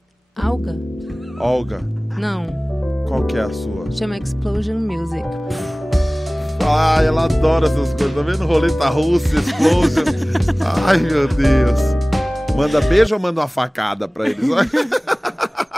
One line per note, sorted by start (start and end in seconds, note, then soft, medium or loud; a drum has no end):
0.37 3.11 A3 medium
0.37 2.43 C4 medium
0.37 2.44 E4 medium
0.41 0.95 D2 medium
0.41 2.45 F#4 medium
0.45 2.46 B4 medium
0.98 muted upright bass stroke soft
1.10 1.43 E2 medium
1.44 1.77 C2 medium
1.79 2.44 A1 medium
2.48 3.13 C#2 medium
2.48 2.69 E5 medium
2.69 2.82 F#4 soft
2.69 2.81 D5 medium
2.82 3.04 E4 medium
2.82 3.03 C5 medium
3.05 3.38 C4 soft
3.05 3.37 A4 medium
3.13 5.87 A3 medium
3.13 5.19 D4 medium
3.13 5.20 F#4 medium
3.17 3.71 D2 medium
3.17 5.21 G4 medium
3.21 5.21 B4 medium
3.74 muted upright bass stroke soft
3.86 4.18 B1 medium
4.21 4.53 C2 medium
4.55 5.20 D2 medium
4.89 5.10 B5 medium
5.12 5.22 G5 medium
5.18 5.23 C5 medium
5.22 5.89 B1 medium
5.22 5.89 D4 medium
5.22 5.45 B4 medium
5.22 5.56 G5 medium
5.46 5.58 F#4 medium
5.46 5.58 D5 medium
5.58 5.80 G4 medium
5.58 5.90 E5 medium
5.81 5.92 F#4 soft
5.81 5.90 D5 medium
5.91 6.58 D2 loud
5.91 6.25 F#4 medium
5.91 6.24 D5 medium
5.91 kick loud
5.91 closed hi-hat medium
5.91 crash medium
6.15 closed hi-hat soft
6.26 6.60 G4 medium
6.26 6.62 E5 medium
6.26 closed hi-hat medium
6.49 closed hi-hat soft
6.60 7.27 A1 medium
6.60 7.27 A4 medium
6.60 7.32 F#5 medium
6.60 snare loud
6.60 closed hi-hat medium
6.83 closed hi-hat soft
6.96 8.65 B2 medium
6.96 8.64 C3 medium
6.96 8.65 E3 soft
6.96 8.65 F#3 soft
6.96 kick loud
6.96 closed hi-hat medium
7.19 closed hi-hat soft
7.30 7.96 C2 medium
7.30 7.63 A4 medium
7.30 7.62 E5 medium
7.30 kick medium
7.30 closed hi-hat medium
7.64 8.53 E4 medium
7.64 8.58 C5 medium
7.64 closed hi-hat medium
7.85 closed hi-hat soft
7.98 8.65 C#2 medium
7.98 snare medium
7.98 closed hi-hat medium
8.34 closed hi-hat medium
8.54 10.59 D4 medium
8.54 10.58 B4 medium
8.54 closed hi-hat soft
8.69 9.34 D2 medium
8.69 closed hi-hat medium
8.91 closed hi-hat soft
9.02 closed hi-hat medium
9.25 kick medium
9.25 closed hi-hat soft
9.37 9.91 G2 medium
9.37 snare medium
9.37 closed hi-hat medium
9.60 closed hi-hat soft
9.71 10.71 F#3 medium
9.71 10.71 A3 soft
9.71 10.71 B3 medium
9.71 kick loud
9.71 closed hi-hat medium
9.95 muted upright bass stroke soft
9.95 closed hi-hat medium
10.06 10.72 F#2 medium
10.06 closed hi-hat medium
10.40 kick medium
10.40 closed hi-hat medium
10.62 closed hi-hat medium
10.74 11.41 B1 medium
10.74 11.41 D4 medium
10.74 11.46 B4 medium
10.74 snare loud
10.74 closed hi-hat medium
11.10 closed hi-hat medium
11.30 kick medium
11.30 closed hi-hat soft
11.43 12.10 C2 loud
11.43 11.94 D#3 medium
11.43 11.94 A3 medium
11.43 11.95 D4 medium
11.43 11.77 G4 medium
11.43 11.79 D5 loud
11.43 kick loud
11.43 closed hi-hat medium
11.67 closed hi-hat soft
11.78 12.11 G4 medium
11.78 12.14 D#5 medium
11.78 closed hi-hat medium
12.01 closed hi-hat soft
12.13 12.79 G1 medium
12.13 12.79 C5 medium
12.13 12.78 G5 medium
12.13 snare loud
12.13 closed hi-hat medium
12.35 closed hi-hat soft
12.48 12.79 D#3 soft
12.48 12.79 A3 soft
12.48 12.79 D4 medium
12.48 kick medium
12.48 closed hi-hat medium
12.71 closed hi-hat medium
12.81 13.07 A1 medium
12.81 13.07 G4 medium
12.81 13.07 D#5 medium
12.81 kick medium
12.81 closed hi-hat medium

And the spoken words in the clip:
Alga? Olga, Não. qual que é a sua? Chama Explosion Music. Ah, ela adora essas coisas. Tá vendo? Roleta russa, explosion. Ai, meu Deus. Manda beijo ou manda uma facada pra eles?